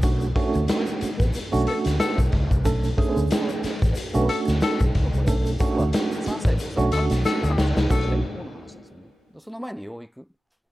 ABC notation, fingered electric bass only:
X:1
M:4/4
L:1/16
Q:"Swing 16ths" 1/4=91
K:Bdor
V:1 name="Fingered electric bass" clef=bass
B,,,2 z D,, z3 A,,, z B,,, z D,, z B,,, C,, =C,, | B,,,2 z D,, z3 A,,, z B,,, z D,, z B,,, C,, =C,, | B,,,2 z D,, z3 A,,, z B,,, D,, B,,, z D,, C,, =C,, | B,,,2 z12 z2 |]